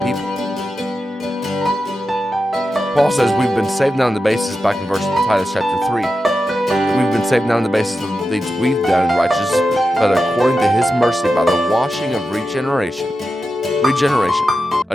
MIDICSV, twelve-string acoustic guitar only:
0, 0, Header, 1, 2, 480
1, 0, Start_track
1, 0, Key_signature, 1, "major"
1, 0, Tempo, 436999
1, 1580, Time_signature, 4, 2, 24, 8
1, 8783, Tempo, 433213
1, 16347, End_track
2, 0, Start_track
2, 0, Title_t, "Twelve-string acoustic guitar"
2, 0, Program_c, 0, 25
2, 0, Note_on_c, 0, 43, 82
2, 0, Note_on_c, 0, 50, 83
2, 0, Note_on_c, 0, 55, 77
2, 0, Note_on_c, 0, 59, 87
2, 0, Note_on_c, 0, 62, 83
2, 0, Note_on_c, 0, 71, 95
2, 136, Note_off_c, 0, 55, 0
2, 149, Note_off_c, 0, 43, 0
2, 149, Note_on_c, 0, 55, 61
2, 152, Note_off_c, 0, 50, 0
2, 158, Note_off_c, 0, 59, 0
2, 159, Note_off_c, 0, 71, 0
2, 160, Note_off_c, 0, 62, 0
2, 169, Note_on_c, 0, 59, 71
2, 178, Note_on_c, 0, 62, 72
2, 187, Note_on_c, 0, 71, 74
2, 383, Note_off_c, 0, 71, 0
2, 385, Note_off_c, 0, 55, 0
2, 395, Note_off_c, 0, 59, 0
2, 396, Note_on_c, 0, 71, 70
2, 399, Note_off_c, 0, 62, 0
2, 418, Note_on_c, 0, 59, 57
2, 420, Note_on_c, 0, 62, 65
2, 425, Note_on_c, 0, 55, 58
2, 606, Note_off_c, 0, 55, 0
2, 619, Note_on_c, 0, 55, 68
2, 623, Note_off_c, 0, 62, 0
2, 625, Note_off_c, 0, 59, 0
2, 628, Note_off_c, 0, 71, 0
2, 636, Note_on_c, 0, 62, 64
2, 638, Note_on_c, 0, 59, 62
2, 645, Note_on_c, 0, 71, 65
2, 838, Note_off_c, 0, 71, 0
2, 843, Note_off_c, 0, 62, 0
2, 851, Note_on_c, 0, 71, 68
2, 855, Note_off_c, 0, 59, 0
2, 856, Note_on_c, 0, 62, 56
2, 860, Note_off_c, 0, 55, 0
2, 868, Note_on_c, 0, 59, 61
2, 883, Note_on_c, 0, 55, 51
2, 1305, Note_off_c, 0, 71, 0
2, 1319, Note_on_c, 0, 71, 52
2, 1333, Note_off_c, 0, 62, 0
2, 1341, Note_off_c, 0, 59, 0
2, 1346, Note_off_c, 0, 55, 0
2, 1346, Note_on_c, 0, 62, 59
2, 1354, Note_on_c, 0, 59, 50
2, 1359, Note_on_c, 0, 55, 53
2, 1562, Note_on_c, 0, 43, 78
2, 1566, Note_on_c, 0, 50, 77
2, 1568, Note_off_c, 0, 55, 0
2, 1569, Note_off_c, 0, 71, 0
2, 1570, Note_off_c, 0, 59, 0
2, 1576, Note_off_c, 0, 62, 0
2, 1581, Note_on_c, 0, 55, 75
2, 1583, Note_on_c, 0, 59, 83
2, 1586, Note_on_c, 0, 71, 91
2, 1589, Note_on_c, 0, 62, 81
2, 1802, Note_off_c, 0, 71, 0
2, 1805, Note_off_c, 0, 62, 0
2, 1811, Note_off_c, 0, 43, 0
2, 1813, Note_off_c, 0, 50, 0
2, 1815, Note_on_c, 0, 71, 50
2, 1818, Note_on_c, 0, 62, 48
2, 1820, Note_off_c, 0, 55, 0
2, 1821, Note_off_c, 0, 59, 0
2, 1834, Note_on_c, 0, 59, 46
2, 1838, Note_on_c, 0, 55, 39
2, 2022, Note_off_c, 0, 55, 0
2, 2035, Note_on_c, 0, 55, 51
2, 2040, Note_off_c, 0, 59, 0
2, 2048, Note_off_c, 0, 62, 0
2, 2053, Note_on_c, 0, 59, 61
2, 2058, Note_off_c, 0, 71, 0
2, 2062, Note_on_c, 0, 62, 58
2, 2069, Note_on_c, 0, 71, 64
2, 2768, Note_off_c, 0, 55, 0
2, 2772, Note_off_c, 0, 71, 0
2, 2778, Note_off_c, 0, 59, 0
2, 2778, Note_off_c, 0, 62, 0
2, 2785, Note_on_c, 0, 71, 53
2, 2791, Note_on_c, 0, 62, 54
2, 2804, Note_on_c, 0, 59, 43
2, 2814, Note_on_c, 0, 55, 48
2, 2975, Note_off_c, 0, 55, 0
2, 2988, Note_on_c, 0, 55, 54
2, 2994, Note_off_c, 0, 59, 0
2, 3006, Note_off_c, 0, 62, 0
2, 3007, Note_on_c, 0, 59, 62
2, 3012, Note_off_c, 0, 71, 0
2, 3019, Note_on_c, 0, 62, 64
2, 3025, Note_on_c, 0, 71, 65
2, 3241, Note_off_c, 0, 71, 0
2, 3245, Note_off_c, 0, 55, 0
2, 3245, Note_off_c, 0, 62, 0
2, 3254, Note_on_c, 0, 71, 50
2, 3255, Note_off_c, 0, 59, 0
2, 3259, Note_on_c, 0, 62, 48
2, 3274, Note_on_c, 0, 59, 41
2, 3288, Note_on_c, 0, 55, 38
2, 3484, Note_off_c, 0, 55, 0
2, 3485, Note_off_c, 0, 59, 0
2, 3489, Note_on_c, 0, 43, 78
2, 3490, Note_on_c, 0, 50, 74
2, 3493, Note_off_c, 0, 62, 0
2, 3495, Note_off_c, 0, 71, 0
2, 3497, Note_on_c, 0, 55, 80
2, 3498, Note_on_c, 0, 59, 71
2, 3506, Note_on_c, 0, 62, 74
2, 3508, Note_on_c, 0, 71, 77
2, 3731, Note_off_c, 0, 71, 0
2, 3736, Note_off_c, 0, 43, 0
2, 3737, Note_off_c, 0, 50, 0
2, 3740, Note_off_c, 0, 55, 0
2, 3741, Note_off_c, 0, 59, 0
2, 3742, Note_off_c, 0, 62, 0
2, 3744, Note_on_c, 0, 71, 54
2, 3755, Note_on_c, 0, 62, 50
2, 3765, Note_on_c, 0, 59, 50
2, 3775, Note_on_c, 0, 55, 45
2, 3975, Note_off_c, 0, 55, 0
2, 3984, Note_off_c, 0, 71, 0
2, 3988, Note_on_c, 0, 55, 58
2, 3989, Note_off_c, 0, 59, 0
2, 3990, Note_off_c, 0, 62, 0
2, 4002, Note_on_c, 0, 59, 61
2, 4008, Note_on_c, 0, 62, 59
2, 4018, Note_on_c, 0, 71, 65
2, 4707, Note_off_c, 0, 55, 0
2, 4710, Note_off_c, 0, 71, 0
2, 4715, Note_off_c, 0, 59, 0
2, 4717, Note_off_c, 0, 62, 0
2, 4723, Note_on_c, 0, 71, 64
2, 4736, Note_on_c, 0, 62, 54
2, 4743, Note_on_c, 0, 59, 55
2, 4758, Note_on_c, 0, 55, 47
2, 4931, Note_off_c, 0, 55, 0
2, 4944, Note_on_c, 0, 55, 66
2, 4949, Note_off_c, 0, 59, 0
2, 4954, Note_off_c, 0, 71, 0
2, 4957, Note_off_c, 0, 62, 0
2, 4962, Note_on_c, 0, 59, 62
2, 4970, Note_on_c, 0, 62, 74
2, 4980, Note_on_c, 0, 71, 75
2, 5164, Note_off_c, 0, 71, 0
2, 5175, Note_off_c, 0, 62, 0
2, 5177, Note_on_c, 0, 71, 60
2, 5185, Note_off_c, 0, 55, 0
2, 5185, Note_off_c, 0, 59, 0
2, 5188, Note_on_c, 0, 62, 51
2, 5198, Note_on_c, 0, 59, 49
2, 5210, Note_on_c, 0, 55, 45
2, 5422, Note_off_c, 0, 71, 0
2, 5424, Note_on_c, 0, 43, 78
2, 5426, Note_on_c, 0, 50, 90
2, 5427, Note_off_c, 0, 62, 0
2, 5428, Note_off_c, 0, 55, 0
2, 5429, Note_off_c, 0, 59, 0
2, 5440, Note_on_c, 0, 62, 93
2, 5441, Note_on_c, 0, 55, 97
2, 5442, Note_on_c, 0, 59, 75
2, 5451, Note_on_c, 0, 71, 96
2, 5655, Note_off_c, 0, 71, 0
2, 5665, Note_off_c, 0, 43, 0
2, 5667, Note_off_c, 0, 50, 0
2, 5669, Note_on_c, 0, 71, 51
2, 5674, Note_off_c, 0, 55, 0
2, 5674, Note_off_c, 0, 62, 0
2, 5675, Note_off_c, 0, 59, 0
2, 5690, Note_on_c, 0, 62, 49
2, 5691, Note_on_c, 0, 59, 49
2, 5701, Note_on_c, 0, 55, 47
2, 5883, Note_off_c, 0, 55, 0
2, 5896, Note_on_c, 0, 55, 58
2, 5900, Note_off_c, 0, 59, 0
2, 5908, Note_off_c, 0, 71, 0
2, 5910, Note_off_c, 0, 62, 0
2, 5913, Note_on_c, 0, 59, 60
2, 5923, Note_on_c, 0, 62, 66
2, 5926, Note_on_c, 0, 71, 69
2, 6605, Note_off_c, 0, 71, 0
2, 6619, Note_on_c, 0, 71, 58
2, 6621, Note_off_c, 0, 62, 0
2, 6622, Note_off_c, 0, 55, 0
2, 6630, Note_off_c, 0, 59, 0
2, 6634, Note_on_c, 0, 62, 51
2, 6646, Note_on_c, 0, 59, 45
2, 6656, Note_on_c, 0, 55, 44
2, 6856, Note_off_c, 0, 55, 0
2, 6863, Note_off_c, 0, 59, 0
2, 6863, Note_off_c, 0, 71, 0
2, 6869, Note_on_c, 0, 55, 58
2, 6870, Note_off_c, 0, 62, 0
2, 6876, Note_on_c, 0, 59, 62
2, 6887, Note_on_c, 0, 62, 65
2, 6900, Note_on_c, 0, 71, 63
2, 7090, Note_off_c, 0, 62, 0
2, 7094, Note_off_c, 0, 71, 0
2, 7103, Note_on_c, 0, 62, 45
2, 7105, Note_off_c, 0, 59, 0
2, 7107, Note_on_c, 0, 71, 50
2, 7108, Note_off_c, 0, 55, 0
2, 7119, Note_on_c, 0, 59, 39
2, 7125, Note_on_c, 0, 55, 45
2, 7320, Note_off_c, 0, 55, 0
2, 7321, Note_off_c, 0, 62, 0
2, 7324, Note_off_c, 0, 59, 0
2, 7324, Note_on_c, 0, 50, 74
2, 7328, Note_off_c, 0, 71, 0
2, 7328, Note_on_c, 0, 43, 69
2, 7333, Note_on_c, 0, 55, 76
2, 7334, Note_on_c, 0, 62, 80
2, 7337, Note_on_c, 0, 59, 82
2, 7341, Note_on_c, 0, 71, 84
2, 7549, Note_off_c, 0, 71, 0
2, 7556, Note_off_c, 0, 62, 0
2, 7562, Note_on_c, 0, 71, 56
2, 7570, Note_on_c, 0, 62, 49
2, 7571, Note_off_c, 0, 59, 0
2, 7575, Note_off_c, 0, 50, 0
2, 7575, Note_off_c, 0, 55, 0
2, 7577, Note_off_c, 0, 43, 0
2, 7584, Note_on_c, 0, 59, 46
2, 7589, Note_on_c, 0, 55, 45
2, 7800, Note_off_c, 0, 55, 0
2, 7813, Note_on_c, 0, 55, 56
2, 7814, Note_off_c, 0, 71, 0
2, 7816, Note_off_c, 0, 59, 0
2, 7818, Note_off_c, 0, 62, 0
2, 7829, Note_on_c, 0, 59, 59
2, 7829, Note_on_c, 0, 62, 65
2, 7852, Note_on_c, 0, 71, 66
2, 8501, Note_off_c, 0, 71, 0
2, 8509, Note_off_c, 0, 62, 0
2, 8514, Note_on_c, 0, 71, 60
2, 8519, Note_off_c, 0, 59, 0
2, 8522, Note_on_c, 0, 62, 58
2, 8532, Note_on_c, 0, 59, 52
2, 8538, Note_off_c, 0, 55, 0
2, 8549, Note_on_c, 0, 55, 45
2, 8747, Note_off_c, 0, 55, 0
2, 8753, Note_off_c, 0, 59, 0
2, 8760, Note_on_c, 0, 55, 67
2, 8766, Note_on_c, 0, 59, 71
2, 8769, Note_off_c, 0, 71, 0
2, 8772, Note_off_c, 0, 62, 0
2, 8790, Note_on_c, 0, 62, 77
2, 8796, Note_on_c, 0, 71, 77
2, 8993, Note_off_c, 0, 71, 0
2, 8998, Note_on_c, 0, 69, 56
2, 9013, Note_off_c, 0, 55, 0
2, 9016, Note_off_c, 0, 59, 0
2, 9016, Note_off_c, 0, 62, 0
2, 9020, Note_on_c, 0, 65, 49
2, 9039, Note_on_c, 0, 60, 45
2, 9241, Note_off_c, 0, 60, 0
2, 9244, Note_on_c, 0, 53, 77
2, 9249, Note_off_c, 0, 65, 0
2, 9252, Note_off_c, 0, 69, 0
2, 9254, Note_on_c, 0, 60, 86
2, 9263, Note_on_c, 0, 65, 80
2, 9275, Note_on_c, 0, 69, 93
2, 9476, Note_off_c, 0, 69, 0
2, 9489, Note_on_c, 0, 69, 58
2, 9496, Note_off_c, 0, 53, 0
2, 9498, Note_off_c, 0, 65, 0
2, 9501, Note_off_c, 0, 60, 0
2, 9512, Note_on_c, 0, 65, 51
2, 9518, Note_on_c, 0, 60, 53
2, 9711, Note_on_c, 0, 53, 57
2, 9716, Note_off_c, 0, 60, 0
2, 9729, Note_on_c, 0, 60, 57
2, 9731, Note_off_c, 0, 69, 0
2, 9734, Note_off_c, 0, 65, 0
2, 9744, Note_on_c, 0, 69, 68
2, 9748, Note_on_c, 0, 65, 66
2, 10437, Note_off_c, 0, 69, 0
2, 10442, Note_on_c, 0, 69, 56
2, 10445, Note_off_c, 0, 65, 0
2, 10452, Note_off_c, 0, 53, 0
2, 10458, Note_on_c, 0, 65, 55
2, 10461, Note_off_c, 0, 60, 0
2, 10476, Note_on_c, 0, 60, 43
2, 10675, Note_off_c, 0, 60, 0
2, 10682, Note_on_c, 0, 53, 61
2, 10688, Note_off_c, 0, 65, 0
2, 10689, Note_on_c, 0, 60, 66
2, 10697, Note_off_c, 0, 69, 0
2, 10701, Note_on_c, 0, 65, 66
2, 10711, Note_on_c, 0, 69, 69
2, 10929, Note_off_c, 0, 69, 0
2, 10937, Note_off_c, 0, 53, 0
2, 10937, Note_off_c, 0, 65, 0
2, 10941, Note_off_c, 0, 60, 0
2, 10942, Note_on_c, 0, 69, 46
2, 10950, Note_on_c, 0, 65, 50
2, 10959, Note_on_c, 0, 60, 42
2, 11170, Note_off_c, 0, 60, 0
2, 11170, Note_on_c, 0, 53, 76
2, 11173, Note_off_c, 0, 65, 0
2, 11181, Note_off_c, 0, 69, 0
2, 11183, Note_on_c, 0, 60, 75
2, 11187, Note_on_c, 0, 65, 81
2, 11194, Note_on_c, 0, 69, 74
2, 11416, Note_off_c, 0, 69, 0
2, 11421, Note_off_c, 0, 53, 0
2, 11428, Note_off_c, 0, 60, 0
2, 11429, Note_on_c, 0, 69, 59
2, 11430, Note_off_c, 0, 65, 0
2, 11448, Note_on_c, 0, 65, 54
2, 11459, Note_on_c, 0, 60, 50
2, 11663, Note_on_c, 0, 53, 60
2, 11669, Note_off_c, 0, 60, 0
2, 11671, Note_off_c, 0, 69, 0
2, 11681, Note_off_c, 0, 65, 0
2, 11682, Note_on_c, 0, 60, 65
2, 11695, Note_on_c, 0, 65, 69
2, 11703, Note_on_c, 0, 69, 65
2, 12387, Note_off_c, 0, 69, 0
2, 12388, Note_off_c, 0, 53, 0
2, 12391, Note_on_c, 0, 69, 57
2, 12398, Note_off_c, 0, 60, 0
2, 12400, Note_off_c, 0, 65, 0
2, 12413, Note_on_c, 0, 65, 51
2, 12423, Note_on_c, 0, 60, 50
2, 12629, Note_on_c, 0, 53, 61
2, 12632, Note_off_c, 0, 69, 0
2, 12636, Note_off_c, 0, 60, 0
2, 12643, Note_off_c, 0, 65, 0
2, 12650, Note_on_c, 0, 60, 62
2, 12661, Note_on_c, 0, 65, 67
2, 12673, Note_on_c, 0, 69, 75
2, 12871, Note_off_c, 0, 53, 0
2, 12874, Note_off_c, 0, 69, 0
2, 12881, Note_off_c, 0, 60, 0
2, 12887, Note_off_c, 0, 65, 0
2, 12888, Note_on_c, 0, 69, 52
2, 12908, Note_on_c, 0, 66, 45
2, 12920, Note_on_c, 0, 62, 43
2, 13120, Note_off_c, 0, 69, 0
2, 13126, Note_on_c, 0, 50, 75
2, 13127, Note_off_c, 0, 62, 0
2, 13127, Note_off_c, 0, 66, 0
2, 13135, Note_on_c, 0, 57, 79
2, 13140, Note_on_c, 0, 62, 85
2, 13140, Note_on_c, 0, 66, 81
2, 13145, Note_on_c, 0, 69, 81
2, 13352, Note_off_c, 0, 69, 0
2, 13359, Note_off_c, 0, 50, 0
2, 13364, Note_off_c, 0, 57, 0
2, 13365, Note_on_c, 0, 69, 60
2, 13366, Note_off_c, 0, 62, 0
2, 13366, Note_off_c, 0, 66, 0
2, 13380, Note_on_c, 0, 66, 63
2, 13399, Note_on_c, 0, 62, 55
2, 13582, Note_off_c, 0, 62, 0
2, 13583, Note_on_c, 0, 57, 66
2, 13588, Note_off_c, 0, 66, 0
2, 13595, Note_on_c, 0, 62, 72
2, 13598, Note_off_c, 0, 69, 0
2, 13602, Note_on_c, 0, 66, 80
2, 13616, Note_on_c, 0, 69, 70
2, 14290, Note_off_c, 0, 69, 0
2, 14303, Note_on_c, 0, 69, 66
2, 14306, Note_off_c, 0, 57, 0
2, 14311, Note_off_c, 0, 66, 0
2, 14324, Note_on_c, 0, 66, 62
2, 14337, Note_off_c, 0, 62, 0
2, 14341, Note_on_c, 0, 62, 49
2, 14542, Note_on_c, 0, 57, 76
2, 14546, Note_off_c, 0, 69, 0
2, 14552, Note_off_c, 0, 62, 0
2, 14556, Note_off_c, 0, 66, 0
2, 14565, Note_on_c, 0, 62, 80
2, 14569, Note_on_c, 0, 66, 74
2, 14581, Note_on_c, 0, 69, 74
2, 14783, Note_off_c, 0, 69, 0
2, 14785, Note_off_c, 0, 57, 0
2, 14789, Note_off_c, 0, 66, 0
2, 14796, Note_off_c, 0, 62, 0
2, 14797, Note_on_c, 0, 69, 58
2, 14802, Note_on_c, 0, 66, 53
2, 14822, Note_on_c, 0, 62, 48
2, 15025, Note_on_c, 0, 50, 81
2, 15029, Note_off_c, 0, 62, 0
2, 15032, Note_off_c, 0, 69, 0
2, 15034, Note_off_c, 0, 66, 0
2, 15035, Note_on_c, 0, 57, 87
2, 15042, Note_on_c, 0, 62, 80
2, 15046, Note_on_c, 0, 66, 102
2, 15048, Note_on_c, 0, 69, 101
2, 15246, Note_off_c, 0, 69, 0
2, 15257, Note_off_c, 0, 66, 0
2, 15259, Note_on_c, 0, 69, 58
2, 15265, Note_off_c, 0, 50, 0
2, 15270, Note_off_c, 0, 57, 0
2, 15270, Note_on_c, 0, 66, 55
2, 15274, Note_off_c, 0, 62, 0
2, 15295, Note_on_c, 0, 62, 45
2, 15496, Note_on_c, 0, 57, 60
2, 15498, Note_off_c, 0, 62, 0
2, 15502, Note_off_c, 0, 69, 0
2, 15507, Note_off_c, 0, 66, 0
2, 15511, Note_on_c, 0, 62, 69
2, 15523, Note_on_c, 0, 66, 70
2, 15531, Note_on_c, 0, 69, 69
2, 16211, Note_off_c, 0, 69, 0
2, 16218, Note_off_c, 0, 57, 0
2, 16224, Note_on_c, 0, 69, 61
2, 16225, Note_off_c, 0, 62, 0
2, 16229, Note_off_c, 0, 66, 0
2, 16242, Note_on_c, 0, 66, 59
2, 16261, Note_on_c, 0, 62, 47
2, 16347, Note_off_c, 0, 62, 0
2, 16347, Note_off_c, 0, 66, 0
2, 16347, Note_off_c, 0, 69, 0
2, 16347, End_track
0, 0, End_of_file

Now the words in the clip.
people. Paul says we've been saved not on the basis, back in verse Titus chapter 3, we've been saved not on the basis of the deeds we've done in righteousness, but according to his mercy by the washing of regeneration. Regeneration, a